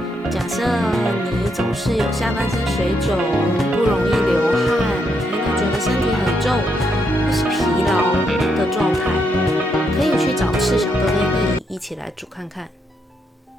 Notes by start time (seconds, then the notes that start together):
Already playing: C#3 F3 G#3 A#3 C#4 F4 G#4
0.00 muted clean electric guitar stroke
0.12 muted clean electric guitar stroke, cajon slap
0.25 D#2 F4 G#4 C#5 F5, cajon slap
0.39 muted clean electric guitar stroke, cajon bass, cajon slap, muted conga
0.51 F4 G#4 C#5 F5, high conga
0.65 F2, low conga
0.78 muted clean electric guitar stroke, cajon slap, high conga
0.92 A#2, muted clean electric guitar stroke, cajon bass, muted conga
1.06 F4 G#4 C#5 F5, muted conga
1.19 F4 G#4 C#5 F5, cajon slap
1.32 A#1, muted clean electric guitar stroke, cajon slap, high conga
1.45 C#5, muted clean electric guitar stroke, cajon bass, cajon slap
1.59 A#2 F4 G#4 C#5 F5, high conga
1.72 F4 G#4 C#5 D#5 F5, cajon bass, low conga
1.86 C2 C#5, muted clean electric guitar stroke, cajon bass, high conga
1.99 C#2 C#3 F3 G#3 B3 C#4 F4 G4 G#4 B4 F5, cajon bass
2.06 G#4
2.13 muted clean electric guitar stroke
2.26 muted clean electric guitar stroke, cajon slap, high conga
2.39 B1 C#4 G#4 B4 F5, cajon slap
2.52 C#2, muted clean electric guitar stroke, cajon bass, cajon slap
2.66 C#4 G#4 B4 F5, high conga
2.79 C#2 C#4 D#4 C#5, cajon slap, low conga
2.93 muted clean electric guitar stroke, high conga
3.06 F4, muted clean electric guitar stroke, cajon bass
3.19 C#4 G#4 B4 F5, muted conga
3.32 G#2 F3 B3 C#4 F#4 G#4 B4 F5, cajon slap
3.40 G#4
3.47 muted clean electric guitar stroke, high conga
3.59 C#3 G#4, muted clean electric guitar stroke, cajon bass, cajon slap, muted conga
3.73 C#4 G#4 B4 F5, high conga
3.85 B1 D#3 F#3 B3 D#4 F#4 A#4 D#5, cajon slap, low conga
3.89 A#4
3.99 A#1, cajon slap, high conga
4.12 B1 D#4 F#4 A#4 D#5, cajon bass
4.26 muted clean electric guitar stroke, muted conga
4.40 muted clean electric guitar stroke, cajon slap, high conga
4.53 B2 D#4 F#4 A#4 D#5
4.67 muted clean electric guitar stroke, cajon bass, cajon slap
4.79 B1 D#4 F#4 A#4 D#5, muted conga, high conga
4.93 muted clean electric guitar stroke, cajon slap, low conga
5.06 C#2, muted clean electric guitar stroke, cajon slap, high conga
5.20 F#4 F#5, muted clean electric guitar stroke, cajon bass
5.33 D#4 F#4 A#4 D#5
5.45 D#2 F#3 B3 D#4 F#4 G#4 A#4 D#5, cajon slap
5.53 A#4
5.60 muted clean electric guitar stroke, high conga
5.73 muted clean electric guitar stroke, cajon bass, cajon slap, muted conga
5.86 B1 D#4 F#4 A#4 D#5, muted conga, high conga
5.99 F#1 D#4 F#4 A#4 D#5, cajon slap, low conga
6.12 G1, cajon slap, high conga
6.25 G#1 B2 G#3 B3 F#4 G#4 A#4 D#5 G#5, cajon bass
6.39 muted clean electric guitar stroke, muted conga
6.53 muted clean electric guitar stroke, cajon slap, high conga
6.66 F#1 B3 F#4 A#4 D#5, cajon slap
6.79 G#1, muted clean electric guitar stroke, cajon bass, cajon slap, muted conga
6.92 B3 F#4 A#4 D#5, muted conga, high conga
7.06 G#1 D#4, muted clean electric guitar stroke, cajon slap, low conga
7.19 muted clean electric guitar stroke, high conga
7.33 muted clean electric guitar stroke, cajon bass
7.46 B3 F#4 A#4 D#5, muted conga
7.58 D#2 G#3 B3 F4 F#4 A#4 D#5 A#5, cajon slap
7.74 cajon slap, high conga
7.86 G#2 F#4, muted clean electric guitar stroke, cajon bass, cajon slap
7.99 B3 F#4 A#4 D#5, muted conga, high conga
8.12 F#2 B3 F#4 A#4 D#5, cajon slap, low conga
8.26 D2 A#4, muted clean electric guitar stroke, cajon slap, high conga
8.39 D#2 C#3 F#3 A#3 C#4 D#4 F#4 A#4 D#5 F#5, cajon bass
8.67 muted clean electric guitar stroke, cajon slap, high conga
8.80 D#3 C#4 F#4 A#4 D#5, cajon slap
8.92 muted clean electric guitar stroke, cajon bass, cajon slap, muted conga
9.06 D#2 C#4 F#4 A#4 D#5, high conga
9.20 low conga
9.32 F#2, muted clean electric guitar stroke, high conga
9.46 D#3, muted clean electric guitar stroke, cajon bass
9.60 C#4 F#4 A#4 D#5, muted conga
9.73 D#3 F#3 C#4 D#4 F#4 A#4 D#5, cajon slap
9.87 D#2, muted clean electric guitar stroke, cajon slap, high conga
10.00 D#4 F4 D#5, muted clean electric guitar stroke, cajon bass, cajon slap
10.12 D#3 C#4 F#4 A#4 D#5, high conga
10.27 C#4 F#4 A#4 D#5, cajon slap, low conga
10.39 A#1, muted clean electric guitar stroke, cajon slap, high conga
10.53 B1 D#3 F#3 B3 D#4 F#4 G#4 A#4 D#5, cajon bass, muted conga, low conga
10.66 F#3 B3 D#4 A#4, muted clean electric guitar stroke, muted conga
10.79 F#4, muted clean electric guitar stroke, cajon slap, high conga
10.94 B1 D#4 F#4 A#4 D#5, cajon slap
11.07 F#1, muted clean electric guitar stroke, cajon bass, cajon slap
11.21 D#4 F#4 A#4 D#5, muted conga, high conga
11.32 A#1 F#3 B3 D#4 C#5, muted clean electric guitar stroke, cajon slap, low conga
11.47 muted clean electric guitar stroke, cajon slap, high conga